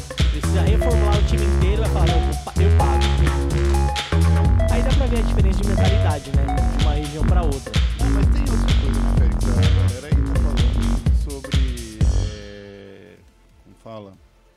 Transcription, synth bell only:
0.81 E5
2.09 F#5
2.80 G#5
2.94 G#5
3.74 G#5
4.59 E5
5.78 E5
5.87 E5
6.48 F#5

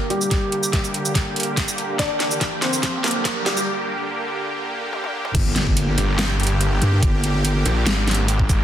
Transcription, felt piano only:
0.10 G3 G4
1.99 D4 D5
2.62 C4 C5
3.04 A#3 A#4
3.46 G3 G4

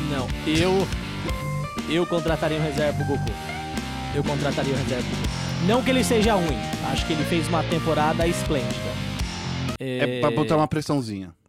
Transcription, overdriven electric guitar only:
Already playing: C3 G3 C4
0.17 G2 D3
0.28 D3 A3 D4
0.53 D#3 A#3 D#4
0.78 G2 D3
0.91 A#2 F3
1.02 G2 D3 G3
1.29 G2 D3
1.42 G2 D3
1.78 D#3 A#3
1.92 muted overdriven electric guitar stroke
2.28 D3 A3 D4
2.77 C#3 G#3
2.90 G2 D3
3.14 G2 D3
3.27 D#3 A#3 D#4
3.74 C3 G3 C4
4.13 G2 D3
4.26 D3 A3 D4
4.51 D#3 A#3 D#4
4.75 G2 D3
4.88 A#2 F3
5.01 G2 D3 G3
5.25 F2 C3 F3
6.24 D#3 A#3 D#4
6.98 A#2 F3 A#3
8.20 C3 G3
8.24 C4
9.18 F2 C3
9.23 F3

